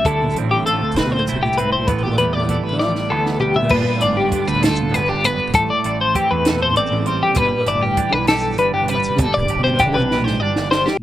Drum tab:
CC |------------|------------|x-----------|------------|
HH |x-x-x-x-x-x-|x-x-x-------|--x-x-x-x-x-|x-x-x-x-x-x-|
SD |------o-----|------oo-o--|------o-----|------o-----|
FT |------------|----------oo|------------|------------|
BD |o-----------|o---o-------|o---o-------|o---o-------|

CC |------------|------------|
HH |x-x-x-x-x-x-|x-x-x-------|
SD |------o-----|------oo-ooo|
FT |------------|------------|
BD |o---o-------|o---o-------|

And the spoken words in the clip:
그래서 아마 두 권의 책이 지금 원고가 들어와 있고 하니까 연내 아마 잘하면 준비가 될 것 같아요. 그리고 이제 내년 같은 경우도 아마 지금 계속 고민을 하고 있는 네.